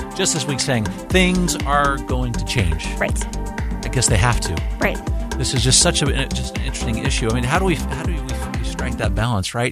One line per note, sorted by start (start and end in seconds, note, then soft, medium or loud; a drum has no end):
0.00 0.33 C3 medium
0.00 0.33 G3 medium
0.00 0.33 C4 medium
0.00 1.01 C4 loud
0.00 1.06 E4 medium
0.00 5.03 G4 medium
0.00 1.06 C5 medium
0.00 1.08 A5 medium
0.11 0.17 G3 medium
0.11 shaker medium
0.24 0.27 G4 medium
0.24 shaker soft
0.36 0.44 C3 loud
0.36 0.45 G3 medium
0.36 0.44 G3 medium
0.36 0.45 C4 loud
0.36 closed hi-hat loud
0.49 1.09 C3 medium
0.49 0.54 G3 medium
0.49 1.09 G3 medium
0.49 1.09 C4 loud
0.49 cross-stick medium
0.49 shaker medium
0.60 0.64 G3 loud
0.60 finger snap loud
0.60 shaker medium
0.73 0.79 A#3 medium
0.73 shaker soft
0.85 0.94 G3 medium
0.85 cross-stick medium
0.85 closed hi-hat medium
0.85 low conga medium
0.98 1.07 E4 medium
0.98 shaker medium
1.10 1.16 G3 medium
1.10 5.03 D4 medium
1.10 2.00 D4 loud
1.10 7.01 G5 medium
1.10 5.03 A#5 medium
1.10 kick loud
1.10 crash medium
1.10 shaker medium
1.23 1.29 A#3 loud
1.23 shaker soft
1.35 1.51 G1 medium
1.35 1.44 G3 medium
1.35 closed hi-hat loud
1.48 1.53 G3 medium
1.48 cross-stick medium
1.48 shaker medium
1.60 1.66 D3 medium
1.60 finger snap loud
1.60 kick loud
1.60 shaker medium
1.73 1.78 A#3 medium
1.73 low conga medium
1.73 shaker soft
1.84 2.00 G1 medium
1.84 1.94 G3 medium
1.84 cross-stick medium
1.84 closed hi-hat medium
1.97 2.03 G4 medium
1.97 shaker medium
2.09 2.15 G3 medium
2.09 kick loud
2.09 shaker medium
2.22 2.26 G4 medium
2.22 shaker soft
2.34 2.50 G1 medium
2.34 2.43 G3 medium
2.34 cross-stick soft
2.34 closed hi-hat loud
2.34 low conga medium
2.47 2.53 G3 medium
2.47 shaker medium
2.59 2.75 G1 medium
2.59 2.63 G3 loud
2.59 finger snap loud
2.59 kick loud
2.59 shaker medium
2.72 2.77 A#3 medium
2.72 cross-stick medium
2.72 shaker soft
2.84 2.99 G1 loud
2.84 3.68 G2 loud
2.84 3.68 D3 medium
2.84 3.68 G3 loud
2.84 2.93 G3 medium
2.84 4.97 A3 loud
2.84 closed hi-hat medium
2.97 3.05 E4 medium
2.97 shaker medium
3.08 3.15 G3 medium
3.08 kick loud
3.08 shaker medium
3.21 3.27 A#3 loud
3.21 finger snap soft
3.21 cross-stick medium
3.21 shaker soft
3.33 3.49 G1 medium
3.33 3.42 G3 medium
3.33 closed hi-hat loud
3.46 3.52 G3 medium
3.46 shaker medium
3.58 3.64 D3 medium
3.58 finger snap loud
3.58 kick loud
3.58 cross-stick medium
3.58 shaker medium
3.71 4.67 G2 medium
3.71 4.67 D3 medium
3.71 4.67 G3 medium
3.71 3.77 A#3 medium
3.71 low conga medium
3.71 shaker soft
3.83 3.99 G1 medium
3.83 3.92 G3 medium
3.83 closed hi-hat loud
3.96 4.01 G4 medium
3.96 shaker medium
4.08 4.14 G3 medium
4.08 kick loud
4.08 cross-stick soft
4.08 shaker medium
4.21 4.24 G4 medium
4.21 shaker soft
4.32 4.48 G1 medium
4.32 4.42 G3 medium
4.32 closed hi-hat loud
4.45 4.51 G3 medium
4.45 cross-stick medium
4.45 shaker medium
4.57 4.73 G1 medium
4.57 4.61 G3 medium
4.57 finger snap loud
4.57 kick loud
4.57 shaker medium
4.70 4.76 A#3 medium
4.70 shaker soft
4.82 4.98 G1 loud
4.82 4.91 G2 medium
4.82 4.91 D3 medium
4.82 4.91 G3 medium
4.82 4.91 G3 loud
4.82 closed hi-hat loud
4.82 low conga medium
4.95 5.03 E4 medium
4.95 cross-stick medium
4.95 shaker medium
5.07 5.13 G3 medium
5.07 8.99 E4 medium
5.07 5.96 E4 loud
5.07 9.23 G4 medium
5.07 9.00 C5 medium
5.07 kick loud
5.07 shaker medium
5.20 5.25 A#3 loud
5.20 shaker soft
5.31 5.47 C2 loud
5.31 5.41 G3 medium
5.31 cross-stick medium
5.31 closed hi-hat loud
5.44 5.50 G3 medium
5.44 shaker medium
5.56 5.62 D3 medium
5.56 finger snap loud
5.56 kick loud
5.56 shaker medium
5.69 5.75 A#3 medium
5.69 low conga medium
5.69 shaker soft
5.81 5.97 C2 medium
5.81 5.90 G3 medium
5.81 cross-stick medium
5.81 closed hi-hat loud
5.94 6.00 G4 medium
5.94 shaker medium
6.06 6.12 G3 medium
6.06 kick loud
6.06 shaker medium
6.19 6.22 G4 medium
6.19 cross-stick medium
6.19 shaker soft
6.31 6.47 C2 loud
6.31 6.40 G3 medium
6.31 closed hi-hat loud
6.31 low conga medium
6.44 6.49 G3 medium
6.44 shaker medium
6.55 6.71 C2 medium
6.55 6.59 G3 loud
6.55 finger snap loud
6.55 kick loud
6.55 shaker medium
6.68 6.74 A#3 medium
6.68 cross-stick medium
6.68 shaker soft
6.80 6.96 C2 loud
6.80 7.65 C3 loud
6.80 6.89 G3 medium
6.80 7.65 G3 medium
6.80 8.94 C4 loud
6.80 7.65 C4 loud
6.80 closed hi-hat loud
6.93 7.02 E4 medium
6.93 shaker medium
7.05 7.11 G3 medium
7.05 9.02 A5 medium
7.05 kick loud
7.05 cross-stick medium
7.05 shaker medium
7.18 7.24 A#3 loud
7.18 finger snap soft
7.18 shaker soft
7.30 7.46 C2 medium
7.30 7.39 G3 medium
7.30 closed hi-hat loud
7.43 7.48 G3 medium
7.43 shaker medium
7.55 7.61 D3 medium
7.55 finger snap loud
7.55 kick loud
7.55 cross-stick medium
7.55 shaker medium
7.67 8.27 C3 medium
7.67 8.27 G3 medium
7.67 7.73 A#3 medium
7.67 8.27 C4 medium
7.67 low conga medium
7.67 shaker soft
7.79 7.95 C2 medium
7.79 7.89 G3 medium
7.79 closed hi-hat loud
7.92 7.98 G4 medium
7.92 cross-stick medium
7.92 shaker medium
8.04 8.10 G3 medium
8.04 kick loud
8.04 shaker medium
8.17 8.21 G4 medium
8.17 shaker soft
8.29 8.45 C2 medium
8.29 8.38 C3 loud
8.29 8.38 G3 medium
8.29 8.33 A#3 medium
8.29 8.38 C4 loud
8.29 closed hi-hat loud
8.42 9.02 C3 loud
8.42 8.48 G3 medium
8.42 9.02 G3 medium
8.42 9.02 C4 loud
8.42 cross-stick medium
8.42 shaker medium
8.54 8.70 C2 medium
8.54 8.60 G4 medium
8.54 finger snap loud
8.54 kick loud
8.54 shaker medium
8.67 8.72 E3 loud
8.67 shaker soft
8.79 8.94 C2 loud
8.79 8.85 A#3 medium
8.79 cross-stick medium
8.79 closed hi-hat loud
8.79 low conga medium
8.91 8.97 A3 medium
8.91 shaker medium
9.03 9.10 G3 medium
9.03 9.23 D4 medium
9.03 9.23 D4 loud
9.03 9.23 G5 medium
9.03 9.23 A#5 medium
9.03 kick loud
9.03 shaker medium
9.16 9.22 A#3 loud
9.16 shaker soft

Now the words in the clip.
just this week saying things are going to change. Right. I guess they have to. Right. This is just such a just an interesting issue. I mean, how do we how do we we strike that balance, right?